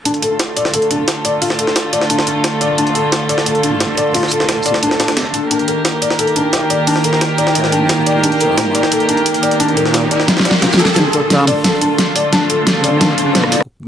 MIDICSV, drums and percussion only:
0, 0, Header, 1, 2, 480
1, 0, Start_track
1, 0, Tempo, 340909
1, 76, Time_signature, 4, 2, 24, 8
1, 19184, End_track
2, 0, Start_track
2, 0, Title_t, "Drums"
2, 76, Note_on_c, 9, 42, 87
2, 77, Note_off_c, 9, 42, 0
2, 77, Note_on_c, 9, 42, 92
2, 196, Note_off_c, 9, 42, 0
2, 196, Note_on_c, 9, 42, 42
2, 316, Note_off_c, 9, 42, 0
2, 316, Note_on_c, 9, 42, 65
2, 457, Note_off_c, 9, 42, 0
2, 556, Note_on_c, 9, 38, 108
2, 556, Note_on_c, 9, 42, 80
2, 557, Note_off_c, 9, 42, 0
2, 557, Note_on_c, 9, 42, 92
2, 697, Note_off_c, 9, 38, 0
2, 698, Note_off_c, 9, 42, 0
2, 796, Note_on_c, 9, 42, 64
2, 797, Note_off_c, 9, 42, 0
2, 797, Note_on_c, 9, 42, 62
2, 916, Note_on_c, 9, 38, 55
2, 937, Note_off_c, 9, 42, 0
2, 1036, Note_on_c, 9, 42, 83
2, 1057, Note_off_c, 9, 38, 0
2, 1156, Note_off_c, 9, 42, 0
2, 1156, Note_on_c, 9, 42, 44
2, 1276, Note_off_c, 9, 42, 0
2, 1276, Note_on_c, 9, 42, 70
2, 1277, Note_off_c, 9, 42, 0
2, 1277, Note_on_c, 9, 42, 66
2, 1418, Note_off_c, 9, 42, 0
2, 1516, Note_on_c, 9, 38, 113
2, 1516, Note_on_c, 9, 42, 87
2, 1517, Note_off_c, 9, 42, 0
2, 1517, Note_on_c, 9, 42, 89
2, 1657, Note_off_c, 9, 38, 0
2, 1658, Note_off_c, 9, 42, 0
2, 1756, Note_on_c, 9, 42, 67
2, 1897, Note_off_c, 9, 42, 0
2, 1995, Note_on_c, 9, 46, 78
2, 1996, Note_on_c, 9, 42, 84
2, 2115, Note_on_c, 9, 38, 45
2, 2136, Note_off_c, 9, 46, 0
2, 2137, Note_off_c, 9, 42, 0
2, 2235, Note_on_c, 9, 42, 64
2, 2236, Note_off_c, 9, 42, 0
2, 2236, Note_on_c, 9, 42, 63
2, 2256, Note_off_c, 9, 38, 0
2, 2356, Note_on_c, 9, 38, 44
2, 2377, Note_off_c, 9, 42, 0
2, 2475, Note_off_c, 9, 38, 0
2, 2475, Note_on_c, 9, 38, 112
2, 2475, Note_on_c, 9, 42, 84
2, 2476, Note_off_c, 9, 42, 0
2, 2476, Note_on_c, 9, 42, 89
2, 2616, Note_off_c, 9, 38, 0
2, 2616, Note_off_c, 9, 42, 0
2, 2715, Note_on_c, 9, 42, 61
2, 2716, Note_off_c, 9, 42, 0
2, 2716, Note_on_c, 9, 42, 66
2, 2836, Note_on_c, 9, 38, 50
2, 2857, Note_off_c, 9, 42, 0
2, 2955, Note_on_c, 9, 42, 91
2, 2956, Note_off_c, 9, 42, 0
2, 2956, Note_on_c, 9, 42, 82
2, 2977, Note_off_c, 9, 38, 0
2, 3077, Note_on_c, 9, 38, 59
2, 3097, Note_off_c, 9, 42, 0
2, 3195, Note_on_c, 9, 42, 64
2, 3197, Note_off_c, 9, 42, 0
2, 3197, Note_on_c, 9, 42, 67
2, 3218, Note_off_c, 9, 38, 0
2, 3337, Note_off_c, 9, 42, 0
2, 3435, Note_on_c, 9, 42, 90
2, 3436, Note_off_c, 9, 42, 0
2, 3436, Note_on_c, 9, 38, 113
2, 3436, Note_on_c, 9, 42, 86
2, 3577, Note_off_c, 9, 38, 0
2, 3577, Note_off_c, 9, 42, 0
2, 3674, Note_on_c, 9, 42, 63
2, 3676, Note_off_c, 9, 42, 0
2, 3676, Note_on_c, 9, 42, 69
2, 3817, Note_off_c, 9, 42, 0
2, 3916, Note_on_c, 9, 42, 85
2, 4037, Note_off_c, 9, 42, 0
2, 4037, Note_on_c, 9, 42, 41
2, 4156, Note_off_c, 9, 42, 0
2, 4156, Note_on_c, 9, 42, 63
2, 4297, Note_off_c, 9, 42, 0
2, 4395, Note_on_c, 9, 42, 85
2, 4396, Note_off_c, 9, 42, 0
2, 4396, Note_on_c, 9, 38, 114
2, 4396, Note_on_c, 9, 42, 85
2, 4537, Note_off_c, 9, 38, 0
2, 4537, Note_off_c, 9, 42, 0
2, 4636, Note_on_c, 9, 42, 66
2, 4756, Note_on_c, 9, 38, 57
2, 4777, Note_off_c, 9, 42, 0
2, 4876, Note_on_c, 9, 42, 86
2, 4897, Note_off_c, 9, 38, 0
2, 4997, Note_off_c, 9, 42, 0
2, 4997, Note_on_c, 9, 42, 43
2, 5116, Note_off_c, 9, 42, 0
2, 5116, Note_on_c, 9, 42, 60
2, 5117, Note_off_c, 9, 42, 0
2, 5117, Note_on_c, 9, 42, 70
2, 5258, Note_off_c, 9, 42, 0
2, 5356, Note_on_c, 9, 38, 109
2, 5356, Note_on_c, 9, 42, 88
2, 5497, Note_off_c, 9, 38, 0
2, 5497, Note_off_c, 9, 42, 0
2, 5596, Note_on_c, 9, 42, 64
2, 5597, Note_off_c, 9, 42, 0
2, 5597, Note_on_c, 9, 42, 65
2, 5738, Note_off_c, 9, 42, 0
2, 5836, Note_on_c, 9, 42, 85
2, 5837, Note_on_c, 9, 46, 80
2, 5956, Note_on_c, 9, 38, 45
2, 5976, Note_off_c, 9, 42, 0
2, 5978, Note_off_c, 9, 46, 0
2, 6075, Note_on_c, 9, 42, 62
2, 6077, Note_off_c, 9, 42, 0
2, 6077, Note_on_c, 9, 42, 66
2, 6097, Note_off_c, 9, 38, 0
2, 6197, Note_on_c, 9, 38, 46
2, 6217, Note_off_c, 9, 42, 0
2, 6316, Note_on_c, 9, 42, 80
2, 6317, Note_off_c, 9, 38, 0
2, 6317, Note_off_c, 9, 42, 0
2, 6317, Note_on_c, 9, 38, 109
2, 6317, Note_on_c, 9, 42, 82
2, 6458, Note_off_c, 9, 38, 0
2, 6458, Note_off_c, 9, 42, 0
2, 6556, Note_on_c, 9, 42, 67
2, 6557, Note_off_c, 9, 42, 0
2, 6557, Note_on_c, 9, 42, 58
2, 6676, Note_on_c, 9, 38, 53
2, 6698, Note_off_c, 9, 42, 0
2, 6796, Note_on_c, 9, 42, 80
2, 6797, Note_off_c, 9, 42, 0
2, 6797, Note_on_c, 9, 42, 89
2, 6817, Note_off_c, 9, 38, 0
2, 6916, Note_on_c, 9, 38, 54
2, 6938, Note_off_c, 9, 42, 0
2, 7036, Note_off_c, 9, 38, 0
2, 7036, Note_on_c, 9, 38, 106
2, 7036, Note_on_c, 9, 42, 79
2, 7037, Note_off_c, 9, 42, 0
2, 7037, Note_on_c, 9, 42, 60
2, 7156, Note_off_c, 9, 38, 0
2, 7156, Note_off_c, 9, 42, 0
2, 7156, Note_on_c, 9, 38, 96
2, 7156, Note_on_c, 9, 42, 79
2, 7276, Note_off_c, 9, 38, 0
2, 7276, Note_off_c, 9, 42, 0
2, 7276, Note_on_c, 9, 38, 112
2, 7276, Note_on_c, 9, 42, 86
2, 7417, Note_off_c, 9, 38, 0
2, 7417, Note_off_c, 9, 42, 0
2, 7516, Note_on_c, 9, 42, 66
2, 7657, Note_off_c, 9, 42, 0
2, 7756, Note_on_c, 9, 42, 89
2, 7757, Note_off_c, 9, 42, 0
2, 7757, Note_on_c, 9, 42, 85
2, 7876, Note_off_c, 9, 42, 0
2, 7876, Note_on_c, 9, 42, 41
2, 7995, Note_off_c, 9, 42, 0
2, 7995, Note_on_c, 9, 42, 66
2, 7996, Note_off_c, 9, 42, 0
2, 7996, Note_on_c, 9, 42, 61
2, 8137, Note_off_c, 9, 42, 0
2, 8234, Note_on_c, 9, 38, 117
2, 8234, Note_on_c, 9, 42, 87
2, 8236, Note_off_c, 9, 42, 0
2, 8236, Note_on_c, 9, 42, 81
2, 8375, Note_off_c, 9, 38, 0
2, 8377, Note_off_c, 9, 42, 0
2, 8474, Note_on_c, 9, 42, 66
2, 8476, Note_off_c, 9, 42, 0
2, 8476, Note_on_c, 9, 42, 59
2, 8595, Note_on_c, 9, 38, 57
2, 8617, Note_off_c, 9, 42, 0
2, 8714, Note_on_c, 9, 42, 80
2, 8715, Note_off_c, 9, 42, 0
2, 8715, Note_on_c, 9, 42, 88
2, 8736, Note_off_c, 9, 38, 0
2, 8834, Note_off_c, 9, 42, 0
2, 8834, Note_on_c, 9, 42, 43
2, 8954, Note_off_c, 9, 42, 0
2, 8954, Note_on_c, 9, 42, 70
2, 8955, Note_off_c, 9, 42, 0
2, 8955, Note_on_c, 9, 42, 61
2, 9096, Note_off_c, 9, 42, 0
2, 9194, Note_on_c, 9, 38, 115
2, 9194, Note_on_c, 9, 42, 85
2, 9196, Note_off_c, 9, 42, 0
2, 9196, Note_on_c, 9, 42, 85
2, 9334, Note_off_c, 9, 38, 0
2, 9337, Note_off_c, 9, 42, 0
2, 9434, Note_on_c, 9, 42, 66
2, 9437, Note_off_c, 9, 42, 0
2, 9437, Note_on_c, 9, 42, 63
2, 9577, Note_off_c, 9, 42, 0
2, 9674, Note_on_c, 9, 46, 82
2, 9676, Note_on_c, 9, 42, 88
2, 9794, Note_on_c, 9, 38, 46
2, 9815, Note_off_c, 9, 46, 0
2, 9817, Note_off_c, 9, 42, 0
2, 9914, Note_on_c, 9, 42, 67
2, 9916, Note_off_c, 9, 42, 0
2, 9916, Note_on_c, 9, 42, 62
2, 9935, Note_off_c, 9, 38, 0
2, 10035, Note_on_c, 9, 38, 43
2, 10057, Note_off_c, 9, 42, 0
2, 10154, Note_off_c, 9, 38, 0
2, 10154, Note_on_c, 9, 38, 110
2, 10154, Note_on_c, 9, 42, 82
2, 10155, Note_off_c, 9, 42, 0
2, 10155, Note_on_c, 9, 42, 91
2, 10295, Note_off_c, 9, 38, 0
2, 10296, Note_off_c, 9, 42, 0
2, 10394, Note_on_c, 9, 42, 65
2, 10395, Note_off_c, 9, 42, 0
2, 10395, Note_on_c, 9, 42, 61
2, 10514, Note_on_c, 9, 38, 50
2, 10536, Note_off_c, 9, 42, 0
2, 10634, Note_on_c, 9, 42, 92
2, 10655, Note_off_c, 9, 38, 0
2, 10754, Note_on_c, 9, 38, 57
2, 10775, Note_off_c, 9, 42, 0
2, 10874, Note_on_c, 9, 42, 69
2, 10876, Note_off_c, 9, 42, 0
2, 10876, Note_on_c, 9, 42, 64
2, 10895, Note_off_c, 9, 38, 0
2, 11017, Note_off_c, 9, 42, 0
2, 11113, Note_on_c, 9, 38, 119
2, 11113, Note_on_c, 9, 42, 87
2, 11116, Note_off_c, 9, 42, 0
2, 11116, Note_on_c, 9, 42, 87
2, 11254, Note_off_c, 9, 38, 0
2, 11257, Note_off_c, 9, 42, 0
2, 11354, Note_on_c, 9, 42, 70
2, 11356, Note_off_c, 9, 42, 0
2, 11356, Note_on_c, 9, 42, 65
2, 11497, Note_off_c, 9, 42, 0
2, 11594, Note_on_c, 9, 42, 89
2, 11597, Note_off_c, 9, 42, 0
2, 11597, Note_on_c, 9, 42, 93
2, 11714, Note_off_c, 9, 42, 0
2, 11714, Note_on_c, 9, 42, 42
2, 11834, Note_off_c, 9, 42, 0
2, 11834, Note_on_c, 9, 42, 66
2, 11837, Note_off_c, 9, 42, 0
2, 11837, Note_on_c, 9, 42, 66
2, 11978, Note_off_c, 9, 42, 0
2, 12074, Note_on_c, 9, 38, 117
2, 12074, Note_on_c, 9, 42, 86
2, 12076, Note_off_c, 9, 42, 0
2, 12076, Note_on_c, 9, 42, 95
2, 12215, Note_off_c, 9, 38, 0
2, 12217, Note_off_c, 9, 42, 0
2, 12315, Note_on_c, 9, 42, 68
2, 12316, Note_off_c, 9, 42, 0
2, 12316, Note_on_c, 9, 42, 62
2, 12435, Note_on_c, 9, 38, 55
2, 12457, Note_off_c, 9, 42, 0
2, 12554, Note_on_c, 9, 42, 83
2, 12556, Note_off_c, 9, 42, 0
2, 12556, Note_on_c, 9, 42, 94
2, 12576, Note_off_c, 9, 38, 0
2, 12675, Note_off_c, 9, 42, 0
2, 12675, Note_on_c, 9, 42, 43
2, 12795, Note_off_c, 9, 42, 0
2, 12795, Note_on_c, 9, 42, 79
2, 12796, Note_off_c, 9, 42, 0
2, 12796, Note_on_c, 9, 42, 67
2, 12916, Note_off_c, 9, 42, 0
2, 12916, Note_on_c, 9, 42, 38
2, 13036, Note_off_c, 9, 42, 0
2, 13036, Note_on_c, 9, 42, 97
2, 13156, Note_off_c, 9, 42, 0
2, 13156, Note_on_c, 9, 42, 75
2, 13275, Note_off_c, 9, 42, 0
2, 13275, Note_on_c, 9, 42, 67
2, 13276, Note_off_c, 9, 42, 0
2, 13276, Note_on_c, 9, 42, 41
2, 13395, Note_off_c, 9, 42, 0
2, 13395, Note_on_c, 9, 42, 63
2, 13516, Note_off_c, 9, 42, 0
2, 13516, Note_on_c, 9, 42, 82
2, 13636, Note_off_c, 9, 42, 0
2, 13636, Note_on_c, 9, 42, 39
2, 13755, Note_off_c, 9, 42, 0
2, 13755, Note_on_c, 9, 42, 65
2, 13875, Note_on_c, 9, 38, 46
2, 13896, Note_off_c, 9, 42, 0
2, 13995, Note_off_c, 9, 38, 0
2, 13995, Note_on_c, 9, 38, 114
2, 13995, Note_on_c, 9, 42, 87
2, 13996, Note_off_c, 9, 42, 0
2, 13996, Note_on_c, 9, 42, 94
2, 14136, Note_off_c, 9, 38, 0
2, 14137, Note_off_c, 9, 42, 0
2, 14236, Note_on_c, 9, 42, 65
2, 14356, Note_on_c, 9, 38, 51
2, 14377, Note_off_c, 9, 42, 0
2, 14476, Note_off_c, 9, 38, 0
2, 14476, Note_on_c, 9, 38, 69
2, 14476, Note_on_c, 9, 42, 95
2, 14596, Note_off_c, 9, 38, 0
2, 14596, Note_on_c, 9, 38, 58
2, 14617, Note_off_c, 9, 42, 0
2, 14635, Note_off_c, 9, 38, 0
2, 14635, Note_on_c, 9, 38, 71
2, 14716, Note_off_c, 9, 38, 0
2, 14716, Note_on_c, 9, 38, 105
2, 14716, Note_on_c, 9, 42, 70
2, 14796, Note_off_c, 9, 38, 0
2, 14796, Note_on_c, 9, 38, 78
2, 14857, Note_off_c, 9, 42, 0
2, 14937, Note_off_c, 9, 38, 0
2, 14956, Note_on_c, 9, 38, 115
2, 14956, Note_on_c, 9, 42, 87
2, 15097, Note_off_c, 9, 38, 0
2, 15097, Note_off_c, 9, 42, 0
2, 15115, Note_on_c, 9, 38, 93
2, 15196, Note_on_c, 9, 42, 70
2, 15256, Note_off_c, 9, 38, 0
2, 15276, Note_on_c, 9, 38, 103
2, 15337, Note_off_c, 9, 42, 0
2, 15417, Note_off_c, 9, 38, 0
2, 15435, Note_on_c, 9, 38, 47
2, 15435, Note_on_c, 9, 42, 97
2, 15576, Note_off_c, 9, 38, 0
2, 15576, Note_off_c, 9, 42, 0
2, 15674, Note_on_c, 9, 42, 70
2, 15815, Note_off_c, 9, 42, 0
2, 15915, Note_on_c, 9, 38, 48
2, 15915, Note_on_c, 9, 42, 95
2, 16056, Note_off_c, 9, 38, 0
2, 16056, Note_off_c, 9, 42, 0
2, 16155, Note_on_c, 9, 46, 70
2, 16295, Note_off_c, 9, 46, 0
2, 16394, Note_on_c, 9, 38, 51
2, 16394, Note_on_c, 9, 42, 97
2, 16535, Note_off_c, 9, 38, 0
2, 16535, Note_off_c, 9, 42, 0
2, 16635, Note_on_c, 9, 42, 67
2, 16776, Note_off_c, 9, 42, 0
2, 16874, Note_on_c, 9, 38, 49
2, 16874, Note_on_c, 9, 42, 92
2, 17015, Note_off_c, 9, 38, 0
2, 17015, Note_off_c, 9, 42, 0
2, 17115, Note_on_c, 9, 46, 74
2, 17256, Note_off_c, 9, 46, 0
2, 17355, Note_on_c, 9, 38, 53
2, 17355, Note_on_c, 9, 42, 92
2, 17495, Note_off_c, 9, 38, 0
2, 17495, Note_off_c, 9, 42, 0
2, 17596, Note_on_c, 9, 42, 63
2, 17736, Note_off_c, 9, 42, 0
2, 17835, Note_on_c, 9, 38, 54
2, 17835, Note_on_c, 9, 42, 92
2, 17976, Note_off_c, 9, 38, 0
2, 17976, Note_off_c, 9, 42, 0
2, 18075, Note_on_c, 9, 46, 71
2, 18216, Note_off_c, 9, 46, 0
2, 18315, Note_on_c, 9, 38, 55
2, 18315, Note_on_c, 9, 42, 92
2, 18456, Note_off_c, 9, 38, 0
2, 18456, Note_off_c, 9, 42, 0
2, 18555, Note_on_c, 9, 42, 62
2, 18696, Note_off_c, 9, 42, 0
2, 18796, Note_on_c, 9, 38, 55
2, 18796, Note_on_c, 9, 42, 94
2, 18916, Note_on_c, 9, 37, 49
2, 18937, Note_off_c, 9, 38, 0
2, 18937, Note_off_c, 9, 42, 0
2, 19036, Note_on_c, 9, 46, 76
2, 19057, Note_off_c, 9, 37, 0
2, 19176, Note_off_c, 9, 46, 0
2, 19184, End_track
0, 0, End_of_file